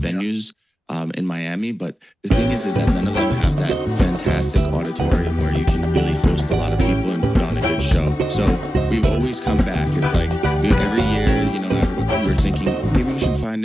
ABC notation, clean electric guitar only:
X:1
M:4/4
L:1/16
Q:"Swing 16ths" 1/4=107
K:Amix
V:1 name="Clean electric guitar"
z16 | [CGB] z2 [CGB] z6 [F=c_e] z3 [Fce] z | [GBe] z2 [GBf] z6 [Gdf] z3 [Gdf] [Gdf] | [CGB] z2 [CGB] z6 [F=c_e] z3 [Fce] z |
[GBe] z2 [GBf] z6 [Gdf] z3 [Gdf] [Gdf] | [CGB] z2 [CGB] z6 [F=c_e] z3 [Fce] z |]